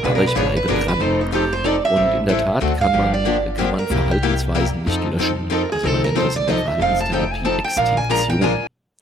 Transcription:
X:1
M:3/4
L:1/16
Q:"Swing" 1/4=186
K:Fmix
V:1 name="Steel-string acoustic guitar"
(3=B2 _B2 =B2 _d2 B2 _B2 =B2 | c2 E2 G2 c2 d2 =e2- | =e8 z2 f2- | f2 d4 z4 B2- |
B2 G4 z6 | z8 B2 _A2 | A2 B2 c2 d2 e2 =e2 | f2 a2 g2 _a2 =a2 g2 |
f2 _a2 b2 g2 a3 z |]
V:2 name="Steel-string acoustic guitar"
[=B,,F,=B,D^G=B]2 z2 [B,,F,B,DGB]2 z2 [B,,F,B,DGB]2 z2 | [F,CEA]2 z2 [F,CEA]2 z2 [F,CEA]2 z2 | [=E,G,C=EA]2 z2 [E,G,CEA]2 z2 [D,A,C^FA]2 z2 | [D,F,B,DG]2 z2 [D,F,B,DG]2 z2 [D,F,B,DG]2 z2 |
[C,G,B,=EG]2 z2 [C,G,B,EG]2 z2 [C,G,B,EG]2 z2 | [F,CEA]2 z2 [F,CEA]2 z2 [F,CEA]2 z2 | [F,CEA]2 z2 [F,CEA]2 z2 [F,CEA]2 z2 | [F,CEA]2 z2 [F,CEA]2 z2 [F,CEA]2 z2 |
[F,_A,DFB]2 z2 [F,A,DFB]2 z2 [F,A,DFB]2 z2 |]
V:3 name="Steel-string acoustic guitar"
[=B,,F,=B,D^G=B]2 z2 [B,,F,B,DGB]2 z2 [B,,F,B,DGB]2 z2 | [F,CEA]2 z2 [F,CEA]2 z2 [F,CEA]2 z2 | [=E,G,C=EA]2 z2 [E,G,CEA]2 z2 [D,A,C^FA]2 z2 | [D,F,B,DG]2 z2 [D,F,B,DG]2 z2 [D,F,B,DG]2 z2 |
[C,G,B,=EG]2 z2 [C,G,B,EG]2 z2 [C,G,B,EG]2 z2 | [F,CEA]2 z2 [F,CEA]2 z2 [F,CEA]2 z2 | [F,CEA]2 z2 [F,CEA]2 z2 [F,CEA]2 z2 | [F,CEA]2 z2 [F,CEA]2 z2 [F,CEA]2 z2 |
[F,_A,DFB]2 z2 [F,A,DFB]2 z2 [F,A,DFB]2 z2 |]
V:4 name="Upright bass" clef=bass
=B,,,4 ^G,,,4 =G,,,4 | F,,,12 | A,,,8 D,,4 | G,,,12 |
C,,12 | F,,12 | C,,12 | F,,,12 |
B,,,12 |]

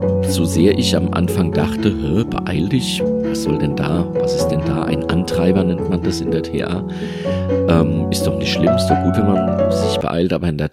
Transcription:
X:1
M:3/4
L:1/16
Q:1/4=126
K:Dlyd
V:1 name="Felt piano"
B4 A4 z2 G2 | A12 | B4 A4 z2 B2 | c8 B4 |
A4 G6 z2 | c2 B6 c3 d | e2 f4 e d c B A c |]
V:2 name="Felt piano" clef=bass
[F,,F,]2 C2 A,2 F,2 E,2 F,2 | D,,2 E2 D2 F,2 E,2 F,2 | D,,2 E2 D2 F,2 E,2 F,2 | E,,2 E2 B,2 G,2 F,2 G,2 |
E,,2 E2 B,2 G,2 F,2 G,2 | F,,2 C2 A,2 F,2 E,2 F,2 | F,,2 C2 A,2 F,2 E,2 F,2 |]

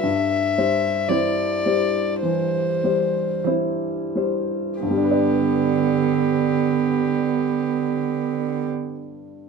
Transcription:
X:1
M:4/4
L:1/8
Q:1/4=51
K:G
V:1 name="Violin"
e2 d2 c2 z2 | G8 |]
V:2 name="Grand piano"
G,, [G,c] [Ec] [G,c] E, [G,c] [Ec] [G,c] | [G,,G,DBd]8 |]
V:3 name="Viola"
z2 C2 z2 C2 | B,8 |]
V:4 name="Cello" clef=bass
z2 E,2 z2 E,2 | D,8 |]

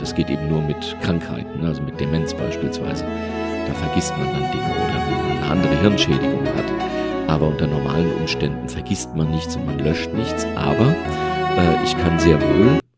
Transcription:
X:1
M:4/4
L:1/16
Q:1/4=132
K:E
V:1 name="Violin"
d4 e8- e2 z2 | B3 c d e B2 c d e2 e4 | f16 | c3 d e f c2 d e2 f d2 c2 |
B12- B2 z2 | B3 c d e B2 c d e2 e4 | f8- f2 e2 d2 c2 |]
V:2 name="Viola"
G4 G3 A B c G2 A B c2 | G4 B4 A8 | B4 F4 G4 F4 | E4 G4 F4 F4 |
G12- G2 z2 | z8 A4 G4 | F8 E4 F4 |]
V:3 name="Cello"
G12- G2 z2 | B,3 C D E B,2 C D E2 E4 | F16 | C3 D E F C2 D E2 F D2 C2 |
B,12- B,2 z2 | B,3 C D E B,2 C D E2 E4 | F8- F2 E2 D2 C2 |]
V:4 name="Grand piano"
E,,2 G,4 B,2 B,,2 G,2 G2 B,2 | E,,2 G,2 G2 B,2 E,,2 A,2 F2 C2 | D,,2 F,2 F2 B,2 E,,2 G,2 E2 B,2 | C,,2 G,2 E2 C2 A,,,2 F,2 F2 C2 |
B,,,2 B,2 G2 E2 B,,,2 B,2 F2 D2 | E,,2 B,2 G2 E2 E,,2 A,2 F2 C2 | D,,2 F,2 F2 B,2 E,,2 G,2 E2 B,2 |]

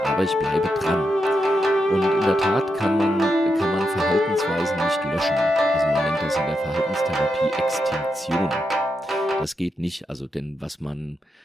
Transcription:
X:1
M:4/4
L:1/16
Q:1/4=76
K:none
V:1 name="Horsehead fiddle"
A3 G8- G3 E2- | E2 G2 A2 c2 d d e4 d c- | c12 z2 G2 |]
V:2 name="Pipa" clef=bass
[D,A,]2 [D,A,] [D,A,] [D,A,]2 [D,A,] [D,A,] [D,A,]2 [D,A,] [D,A,] [D,A,]2 [D,A,] [D,A,] | [G,D]2 [G,D] [G,D] [G,D]2 [G,D] [G,D] [G,D]2 [G,D] [G,D] [G,D]2 [G,D] [G,D] | [C,G,]2 [C,G,] [C,G,] [C,G,]2 [C,G,] [C,G,] [C,G,]2 [C,G,] [C,G,] [C,G,]2 [C,G,] [C,G,] |]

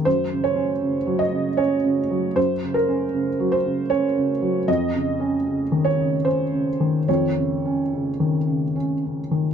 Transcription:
X:1
M:3/4
L:1/8
Q:1/4=77
K:Db
V:1 name="Felt piano"
c d2 e d2 | c B2 c d2 | e3 d c2 | d4 z2 |]
V:2 name="Felt piano" clef=bass
(3G,, D, D (3D, G, D, (3D D, G, | (3G,, D, D (3D, G, D, (3D D, G, | (3F,, D, D (3D, E, D, (3D D, E, | (3F,, D, D (3D, E, D, (3D D, E, |]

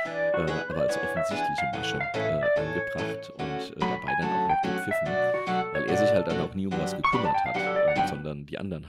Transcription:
X:1
M:4/4
L:1/16
Q:"Swing" 1/4=144
K:D
V:1 name="Pedal steel guitar"
d2 F2 B2 d2 c2 e2 ^g2 =f2 | f2 =f2 e2 d2 z8 | z4 b2 ^g2 a2 =g2 f2 e2 | d2 F2 A2 c2 d2 A2 z4 |
z3 c' b a g =f ^f A d f g B z2 |]
V:2 name="Steel-string acoustic guitar"
[E,B,D^G]2 z2 [E,B,DG]2 z2 [E,B,DG]2 z2 [E,B,DG]2 z2 | [A,,C,E,A,CA]2 z2 [A,,C,E,A,CA]2 z2 [A,,C,E,A,CA]2 z2 [A,,C,E,A,CA]2 z2 | [D,F,A,CF]2 z2 [D,F,A,CF]2 z2 [D,F,A,CF]2 z2 [D,F,A,CF]2 z2 | [B,,F,A,DF]2 z2 [B,,F,A,DF]2 z2 [B,,F,A,DF]2 z2 [B,,F,A,DF]2 z2 |
[G,,D,F,B,DG]2 z2 [G,,D,F,B,DG]2 z2 [G,,D,F,B,DG]2 z2 [G,,D,F,B,DG]2 z2 |]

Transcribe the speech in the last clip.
äh, aber als offensichtliche Masche äh, angebracht und äh, dabei dann auch noch gepfiffen, weil er sich halt dann auch nie um was gekümmert hat, ähm, sondern die anderen